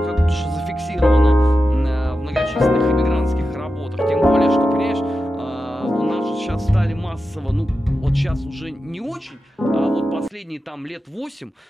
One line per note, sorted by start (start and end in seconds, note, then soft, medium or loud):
0.00 0.14 F2 medium
0.00 2.57 G#3 soft
0.00 2.60 C4 soft
0.00 1.02 D#4 soft
0.00 2.63 F4 soft
0.00 0.96 G#4 medium
0.00 0.96 C5 medium
0.00 0.96 F5 medium
0.17 0.94 E2 medium
0.98 2.02 C2 medium
1.02 2.58 D#4 medium
1.02 2.59 G#4 soft
1.02 2.32 C5 medium
2.04 2.30 D#2 soft
2.32 2.58 B1 medium
2.36 2.62 D#5 medium
2.56 3.37 C2 medium
2.56 4.22 C3 soft
2.56 4.20 A#3 soft
2.61 4.19 D#4 soft
2.61 2.65 F#4 medium
2.61 3.93 C5 medium
2.67 4.25 F#4 medium
3.40 4.18 F#2 medium
3.99 5.57 G#4 soft
3.99 5.56 A4 soft
3.99 5.56 C#5 medium
4.22 5.81 F2 medium
4.22 5.84 A3 medium
4.22 5.84 C#4 medium
4.22 5.85 D#4 soft
4.22 5.85 F4 medium
5.80 9.05 G#3 soft
5.80 9.06 C4 soft
5.85 9.07 A#3 soft
5.85 9.09 D#4 soft
5.91 9.10 F4 soft
6.49 6.63 G2 medium
6.68 6.88 G#2 medium
6.88 7.08 F2 soft
7.08 7.28 D#2 soft
7.28 7.42 F#2 medium
7.48 7.68 G#2 medium
7.68 7.86 A#2 medium
7.86 8.06 C3 medium
8.07 8.22 C#3 medium
8.29 9.04 C3 medium
9.59 10.28 G#3 soft
9.59 10.28 B3 soft
9.65 10.28 C#4 soft
9.65 10.28 D#4 soft
9.70 10.28 E4 soft